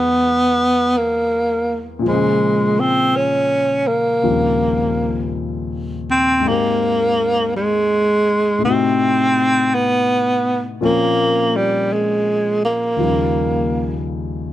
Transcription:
Already playing: E2 B2 F#3 G#3 B3 D#4 A#4
0.98 A#3
1.99 A#2 F3
2.05 G#3 C5
2.11 C#3
2.80 C4
3.16 C#4
3.87 A#3
4.23 D#2 A#2 C#3 F3 G3 C4
6.11 C4
6.40 G#2 G#3
6.45 A#3 C4
6.50 G4
7.57 G#3
8.58 A2 A3
8.64 C3 C4 D#4
8.69 F#4
9.75 B3
10.81 A#2 F3 A#3 C4 C#4
11.56 G3
11.93 G#3
12.65 A#3
12.97 D#2 D#3 F3 G3
13.02 C#3

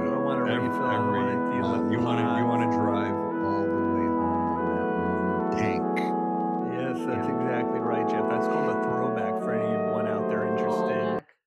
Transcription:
Already playing: E2 G#3 B3 E4 C#5
0.46 B4
1.67 A4
2.07 G#3 B3 E4 G#4
2.89 A4
3.32 G#3 B3 E4 B4
4.15 G#4
4.56 E2 F#3 A3 F#4 B4
5.40 A4
5.82 G#4
6.60 F#4
6.99 F#3 A3 F#4 A4
7.80 G#4
8.20 B4
9.01 C#5
9.40 D#2 F#3 A3 F#4 D#5
10.19 C5

